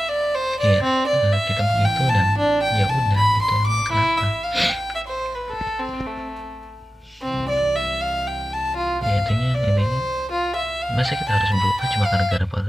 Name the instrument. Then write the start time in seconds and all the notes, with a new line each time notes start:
violin
Already playing: E5
0.09 D5
0.35 C5
0.60 D5
0.83 C4
1.08 D5
1.33 E5
1.59 F5
1.85 G5
2.09 A5
2.38 D4
2.63 G5
2.89 A5
3.17 B5
3.42 C6
3.67 D6
3.92 E4
4.17 E5
4.43 F5
4.69 G5
4.95 E5
5.08 C5
5.35 B4
5.49 A4
5.79 C4
6.07 A3
7.22 C4
7.49 D5
7.76 E5
8.01 F5
8.27 G5
8.53 A5
8.77 F4
9.04 F5
9.29 E5
9.54 D5
9.80 C5
10.32 F4
10.56 E5
10.82 F5
11.05 G5
11.29 A5
11.54 B5
11.81 G5
12.05 F5
12.31 E5